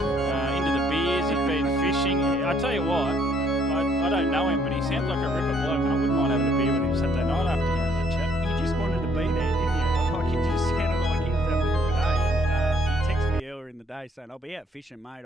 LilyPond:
<<
  \new Staff \with { instrumentName = "Pipe organ" } { \time 4/4 \key des \major \tempo 4 = 108 << { des''16 <des'' f''>16 aes'16 <des'' f''>16 aes''16 <des'' f''>16 aes'16 <des'' f''>16 des''16 <des'' f''>16 aes'16 <des'' f''>16 aes''16 <des'' f''>16 aes'16 <des'' f''>16 | \key cis \minor r4 r16 e''16 r2 r8 | r4. r16 fis''16 r4 r16 e''16 r8 | r4 r16 e''16 r2 r8 |
r4. r16 a''16 r4. r16 gis''16 | \key aes \mixolydian r4. r16 aes''16 r2 | } \\ { des4 des'16 r8 des'16 aes16 r8. des'16 r8 des'16 | cis16 gis16 cis'16 e'16 gis'16 r16 cis''16 e''16 cis''16 e''16 cis''16 e''16 gis'16 e'16 cis'16 gis16 | bis,16 bis16 dis'16 fis'16 gis'16 dis''16 gis'16 r16 cis16 gis16 cis'16 e'16 gis'16 r16 cis''16 e''16 | e,16 b,16 b16 e'16 gis'16 r16 b'16 e''16 b'16 e''16 b'16 e''16 gis'16 e'16 b16 b,16 |
dis,16 dis16 b16 a'16 b'16 fis''16 b'16 r16 e,16 b,16 b16 gis'16 b'16 e''16 b'16 r16 | ees,16 ees16 ees'16 aes'16 c''16 ges''16 ees''16 r16 ees''16 aes''16 ees''16 aes''16 ges''16 c''16 aes'16 ees16 | } >> }
  \new Staff \with { instrumentName = "Pipe organ" } { \clef bass \time 4/4 \key des \major des,1 | \key cis \minor cis,1 | bis,,2 cis,2 | e,,1 |
dis,,2 e,,2 | \key aes \mixolydian ees,,1 | }
>>